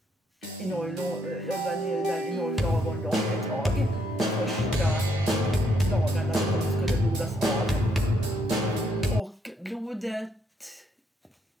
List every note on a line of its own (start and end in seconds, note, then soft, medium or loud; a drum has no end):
0.43 1.78 G2 medium
0.43 open hi-hat soft
0.70 2.05 D3 medium
0.97 2.85 G3 medium
0.97 open hi-hat soft
1.24 1.77 D4 medium
1.50 2.04 G4 medium
1.50 open hi-hat soft
1.77 2.61 D4 medium
2.04 3.66 G4 medium
2.04 open hi-hat soft
2.31 2.58 B3 medium
2.58 3.93 C3 medium
2.58 kick medium
2.58 open hi-hat soft
2.85 3.11 G3 medium
3.11 4.47 G3 medium
3.11 snare loud
3.11 open hi-hat soft
3.40 3.91 D4 medium
3.65 4.19 E4 medium
3.65 kick loud
3.65 open hi-hat soft
3.92 4.73 D4 medium
4.19 4.74 E4 medium
4.19 snare medium
4.19 open hi-hat soft
4.47 4.74 C4 medium
4.47 snare soft
4.59 floor tom medium
4.72 4.94 G1 medium
4.72 6.08 G2 medium
4.72 kick medium
4.72 crash medium
4.99 5.21 G1 medium
4.99 closed hi-hat medium
5.26 5.48 G1 medium
5.26 6.07 B3 medium
5.26 snare loud
5.26 closed hi-hat medium
5.54 5.75 G1 medium
5.54 6.34 G3 medium
5.54 kick medium
5.54 closed hi-hat medium
5.80 6.02 G1 medium
5.80 6.92 D4 medium
5.80 kick loud
5.80 closed hi-hat medium
6.07 6.29 G1 medium
6.07 6.61 B3 medium
6.07 closed hi-hat medium
6.33 6.56 G1 medium
6.33 6.89 G3 medium
6.33 snare loud
6.33 closed hi-hat medium
6.61 6.83 G1 medium
6.61 6.89 B3 medium
6.61 closed hi-hat medium
6.88 7.09 C2 medium
6.88 8.23 C3 medium
6.88 kick loud
6.88 closed hi-hat medium
7.15 7.37 C2 medium
7.15 closed hi-hat medium
7.41 7.63 C2 medium
7.41 8.21 G3 medium
7.41 snare loud
7.41 closed hi-hat medium
7.69 7.90 C2 medium
7.69 8.49 E3 medium
7.69 kick medium
7.69 closed hi-hat medium
7.96 8.17 C2 medium
7.96 9.03 D4 medium
7.96 kick loud
7.96 closed hi-hat medium
8.22 8.44 C2 medium
8.22 8.76 G3 medium
8.22 closed hi-hat medium
8.49 8.71 C2 medium
8.49 9.04 E3 medium
8.49 snare medium
8.49 closed hi-hat medium
8.76 8.98 A1 medium
8.76 9.04 G3 medium
8.76 closed hi-hat medium
9.03 9.20 A#1 medium
9.03 9.20 A#2 medium
9.03 kick medium
9.03 closed hi-hat medium